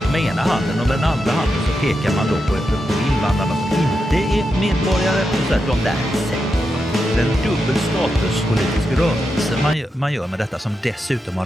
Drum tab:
CC |----------------|----------------|----------------|x---------------|
HH |o-o-o-o-o-o-o-o-|o-o-o-o-o-o-o-o-|o-o-o-o-o-o-----|----o---o---o---|
SD |----o-------o--o|----o-------o---|----o----------o|----o-------o---|
BD |o-------o-o---o-|o-------o-o---o-|o-------o-o-o-o-|o-----o-o-------|

CC |----------------|----------------|
HH |o---o---o---o---|o---o---o---o---|
SD |----o-------o---|----o-------o---|
BD |o-----o-o-------|o-----o-o-------|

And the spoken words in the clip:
Med ena handen och med den andra handen så pekar man då på, på invandrarna som inte är medborgare och så här, de där är sämre. Va? Så det är en dubbel statuspolitisk rörelse man, man gör med detta som dessutom har